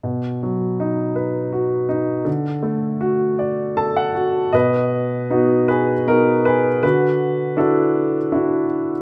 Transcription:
0.03 B2
0.43 F#3
0.80 D#4
1.16 B4
1.52 F#4
1.89 D#4
2.25 D3
2.63 A3
3.01 F#4
3.39 D5
3.77 A4 A5
3.96 F#5
4.15 F#4
4.53 B2 B4 D#5
5.30 B3 D#4 F#4
5.68 G#4 B4
6.07 B3 D#4 F#4 A#4
6.45 G#4 B4
6.83 D3 F#4 B4
7.57 D4 E4 F#4 A4
8.32 D4 E4 F#4

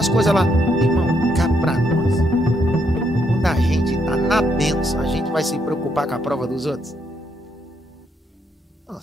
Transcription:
Already playing: E1 E3 G3 B3 G4 A5
0.12 B2
0.26 E3
0.40 G2
0.53 E2
0.67 B3
0.81 B2
0.95 E2
1.08 E3
1.22 B3
1.36 E2
1.50 E2
1.63 E3
1.77 B2
1.91 E3
2.05 G2
2.18 E2
2.32 B3
2.46 B2
2.60 E2
2.74 E3
2.87 E2
3.01 B3
3.15 B2
3.28 B2
3.42 E2
3.56 E1 E2 E3 G3 B3 G4

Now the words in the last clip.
as coisas lá? Irmão, cá para nós. Quando a gente está na benção, a gente vai se preocupar com a prova dos outros? Não